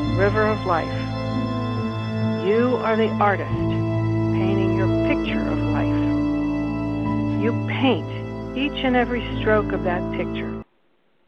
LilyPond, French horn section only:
\new Staff \with { instrumentName = "French horn section" } { \time 4/4 \key a \minor \tempo 4 = 68 c'4. b8 a2 | e'2 d'2 | d'4 c'4. d'8 e'4 | }